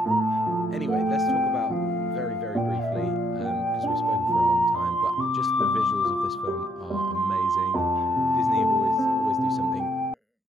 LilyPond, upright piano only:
\new Staff \with { instrumentName = "Upright piano" } { \clef bass \time 3/4 \key f \major \tempo 4 = 72 a,8 f8 a8 c'8 f4 | bes,8 f8 bes8 d'8 f4 | c8 g8 f'8 g'8 g4 | f,8 c8 a8 c'8 c4 | }